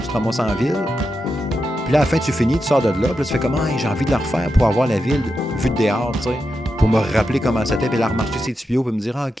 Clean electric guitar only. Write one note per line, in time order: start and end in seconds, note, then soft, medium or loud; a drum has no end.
0.09 0.22 D4 medium
0.09 0.22 F4 medium
0.09 0.22 B4 medium
0.23 muted clean electric guitar stroke soft
0.36 muted clean electric guitar stroke soft
0.48 0.63 D4 medium
0.48 0.61 F4 medium
0.48 0.60 B4 medium
0.61 muted clean electric guitar stroke soft
0.74 muted clean electric guitar stroke soft
0.87 0.98 D4 medium
0.87 0.99 F4 medium
0.87 0.98 B4 medium
1.00 muted clean electric guitar stroke soft
1.13 muted clean electric guitar stroke soft
1.38 muted clean electric guitar stroke soft
1.51 muted clean electric guitar stroke soft
1.63 1.75 C4 medium
1.63 1.76 E4 medium
1.63 1.76 A4 medium
1.76 1.88 C4 medium
1.76 1.89 E4 medium
1.76 1.88 A4 medium
2.03 muted clean electric guitar stroke soft
2.16 2.28 C4 medium
2.16 2.28 E4 medium
2.16 2.28 A4 medium
2.41 muted clean electric guitar stroke soft
2.54 muted clean electric guitar stroke soft
2.67 2.78 C4 medium
2.67 2.79 E4 medium
2.67 2.80 A4 medium
2.79 2.91 C4 medium
2.79 2.92 E4 medium
2.79 2.92 A4 medium
3.06 muted clean electric guitar stroke soft
3.19 muted clean electric guitar stroke soft
3.44 muted clean electric guitar stroke soft
3.57 muted clean electric guitar stroke soft
3.69 3.80 C4 medium
3.69 3.81 G4 medium
3.69 3.82 A4 medium
3.81 3.94 C4 medium
3.81 3.94 G4 medium
3.81 3.94 A4 medium
3.95 muted clean electric guitar stroke soft
4.07 muted clean electric guitar stroke soft
4.20 4.32 C4 medium
4.20 4.33 G4 medium
4.20 4.33 A4 medium
4.33 muted clean electric guitar stroke soft
4.46 muted clean electric guitar stroke soft
4.59 muted clean electric guitar stroke soft
4.71 4.83 C4 medium
4.71 4.84 G4 medium
4.71 4.85 A4 medium
4.84 muted clean electric guitar stroke soft
4.98 muted clean electric guitar stroke soft
5.11 muted clean electric guitar stroke soft
5.24 muted clean electric guitar stroke soft
5.50 muted clean electric guitar stroke soft
5.63 muted clean electric guitar stroke soft
5.76 5.87 C4 medium
5.76 5.88 F4 medium
5.76 5.89 A4 medium
5.88 6.00 C4 medium
5.88 6.01 F4 medium
5.88 6.01 A4 medium
6.14 muted clean electric guitar stroke soft
6.27 6.39 C4 medium
6.27 6.39 F4 medium
6.27 6.40 A4 medium
6.40 muted clean electric guitar stroke soft
6.53 muted clean electric guitar stroke soft
6.66 muted clean electric guitar stroke soft
6.78 6.90 C4 medium
6.78 6.91 F4 medium
6.78 6.92 A4 medium
6.91 7.03 C4 medium
6.91 7.04 F4 medium
6.91 7.04 A4 medium
7.18 muted clean electric guitar stroke soft
7.31 muted clean electric guitar stroke soft
7.56 muted clean electric guitar stroke soft
7.69 muted clean electric guitar stroke soft
7.81 7.94 D4 medium
7.81 7.94 F4 medium
7.81 7.95 B4 medium
7.95 8.06 D4 medium
7.95 8.07 F4 medium
7.95 8.06 B4 medium
8.08 muted clean electric guitar stroke soft
8.21 muted clean electric guitar stroke soft
8.33 8.46 D4 medium
8.33 8.46 F4 medium
8.33 8.47 B4 medium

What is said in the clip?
tu te ramasses en ville, puis à la fin, tu finis, tu sors de là, puis tu fais comment, j'ai envie de la refaire pour avoir la ville vue de dehors, tu sais, pour me rappeler comment c'était, puis là, remarcher ses tuyaux, puis me dire, ah, ok,